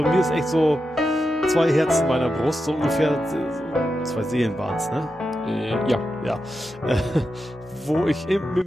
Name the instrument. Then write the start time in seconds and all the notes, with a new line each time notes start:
upright piano
0.03 D#2 B3 A4 B4 F#5
0.97 D#4
1.43 F#4
1.87 E2 E4 G#4 B4 E5
2.80 A1 C#4 E4 A4 E5
3.72 G#1 B3 E4 B4 E5
4.68 A1 A4 C#5 F#5
5.20 A3
5.70 B1 G#3 G#4 B4 E5
6.82 B1 F#4 B4 D#5
7.94 E2
8.42 B2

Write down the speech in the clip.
bei mir ist echt so zwei Herzen in meiner Brust, so ungefähr, so zwei Seelen waren's, ne? Äh, ja, Ja. Äh, wo ich eben mit